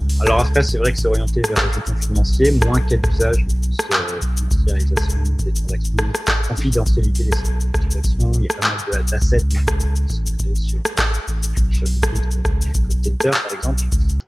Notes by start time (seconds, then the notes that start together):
Already playing: C#2
0.09 open hi-hat, shaker
0.26 kick, cross-stick, shaker
0.39 shaker
0.55 shaker
0.69 A1, kick, shaker
0.85 shaker
0.98 A1, kick, shaker
1.14 shaker
1.28 shaker
1.44 cross-stick, shaker
1.56 kick, cross-stick, clap, shaker
1.73 shaker
1.86 A1, shaker
2.02 shaker
2.16 B1, kick, shaker
2.33 shaker
2.45 open hi-hat, shaker
2.61 kick, cross-stick, shaker
2.74 shaker
2.90 shaker
3.04 C#2, kick, cross-stick, shaker
3.20 shaker
3.33 B1, kick, shaker
3.49 shaker
3.63 shaker
3.79 cross-stick, shaker
3.91 clap, shaker
4.08 shaker
4.22 B1, shaker
4.37 shaker
4.51 C#2, kick, shaker
4.68 shaker
4.80 shaker
4.97 kick, cross-stick, shaker
5.09 shaker
5.25 shaker
5.39 A1, kick, shaker
5.56 shaker
5.69 A1, kick, shaker
5.85 shaker
5.98 cross-stick, shaker
6.15 cross-stick, shaker
6.27 kick, cross-stick, clap, shaker
6.44 shaker
6.57 A1, shaker
6.72 shaker
6.86 B1, kick, shaker
7.03 shaker
7.15 open hi-hat, shaker
7.32 kick, cross-stick, shaker
7.45 shaker
7.60 shaker
7.74 C#2, kick, cross-stick, shaker
7.91 shaker
8.04 B1, kick, shaker
8.20 shaker
8.33 shaker
8.50 cross-stick, shaker
8.62 clap, shaker
8.79 shaker
8.92 B1, shaker
9.08 shaker
9.22 C#2, kick, shaker
9.39 shaker
9.51 open hi-hat, shaker
9.67 kick, cross-stick, shaker
9.80 shaker
9.96 shaker
10.10 A1, kick, shaker
10.26 shaker
10.39 A1, kick, shaker
10.55 shaker
10.69 shaker
10.85 cross-stick, shaker
10.97 kick, cross-stick, clap, shaker
11.14 shaker
11.28 A1, shaker
11.43 shaker
11.57 B1, kick, shaker
11.74 shaker
11.86 open hi-hat, shaker
12.02 kick, cross-stick, shaker
12.16 shaker
12.31 shaker
12.45 C#2, kick, cross-stick, shaker
12.62 shaker
12.74 B1, kick, shaker
12.91 shaker
13.04 shaker
13.20 cross-stick, shaker
13.32 clap, shaker
13.49 shaker
13.63 B1, shaker
13.78 shaker
13.92 C#2, kick, shaker
14.09 shaker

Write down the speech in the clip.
alors après c'est vrai que c'est orienté vers jetons financiers, moins cas d'usage, plus euh, financiarisation des transactions, confidentialité des, transactions. Il y a pas mal d'assets maintenant qui sont créés sur, euh, sur Liquid comme, comme Tether par exemple.